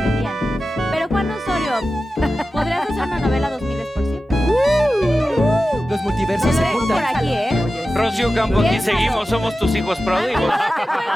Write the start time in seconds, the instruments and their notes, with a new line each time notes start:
Already playing: bandoneon E5 G5
0.01 grand piano G#1 A1 A2 D3 G3, upright bass G#1
0.05 upright bass A1, grand piano A3 E4
0.24 bandoneon B4 D5
0.41 grand piano E1 E2 D3 G3 A3 E4, upright bass E1
0.60 bandoneon C#5 E5
0.76 upright bass A1, grand piano A1 A2 C#3 G3 A3 E4, bandoneon C#5 F#5
0.96 bandoneon C#5 E5
1.10 grand piano D2 D3 A3 B3 F#4, upright bass D2, bandoneon B4 D5
1.46 upright bass A1, grand piano A1 A2 D3 A3 B3 F#4, violin C#6
1.65 violin B5
1.81 grand piano D2 D3 A3 B3 F#4, upright bass D2, violin A5
2.17 grand piano D2 D3 F3 A3 F4, upright bass D2, violin F5
2.54 grand piano A1 A2, upright bass A1, violin G5
2.89 grand piano D2 D3, upright bass D2, violin A5
3.11 grand piano A#1, upright bass A#1
3.16 upright bass B1, grand piano B1, violin F5
3.21 grand piano C2 C#2 C#3 E3, upright bass C2
3.25 upright bass C#2, grand piano A3 E4, violin E5
3.61 upright bass C#2, grand piano C#2 C#3, violin C#5
3.95 upright bass C#2, grand piano C#2 C#3
4.30 upright bass B1, grand piano B1 B2 D3 G#3 B3 E4, violin G#5
4.49 violin A5
4.64 grand piano B1 B2, upright bass B1, violin B5
4.79 violin A5
4.85 violin G#5
5.01 upright bass B1, grand piano B1 B2, violin D5
5.20 violin E5
5.29 violin A#5
5.37 grand piano A1 A2 C#3 E3 A3 E4, upright bass A1, violin A5
5.72 upright bass E1, grand piano E1 E2
5.89 violin G5
6.08 upright bass A1, grand piano A1 A2, violin A5
6.31 grand piano C#1 D1
6.40 grand piano D#1 E1 E2 C#3 E3 A3 E4, upright bass E1, violin C#6
6.62 violin C#6
6.80 upright bass A1, grand piano A1 A2
6.97 violin A5
7.14 upright bass E1, grand piano E1 E2, violin G5
7.50 upright bass A#1, grand piano A#1 A#2 D3 F3 A#3 F4, violin F5
7.68 violin F5
7.84 grand piano F1 F2, upright bass F1, violin G5
8.21 upright bass A#1, grand piano A#1 A#2, violin F5
8.43 grand piano F#1, upright bass F#1
8.48 grand piano G1, upright bass G1
8.53 grand piano G#1 C#3, upright bass G#1
8.57 upright bass A1, grand piano A1 A2 G3 A3 E4, violin E5
8.75 violin G5
8.92 upright bass E1, grand piano E1 E2, violin A5
9.12 violin G5
9.22 violin F5
9.28 upright bass A1, grand piano A1 A2, violin E5
9.62 upright bass D2, grand piano D2 D3 F3 A3 E4, violin F5
9.98 upright bass A1, grand piano A1 A2
10.34 upright bass D2, grand piano D2 D3, bandoneon A3 E4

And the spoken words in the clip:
vendían. Pero Juan Osorio, podrías hacer una novela 2000 es por siempre. Los Te multiversos lo se dejo juntan. por aquí, ¿eh? oye, sí. Rocío Campo, aquí Piénsalo. seguimos, somos tus hijos pródigos.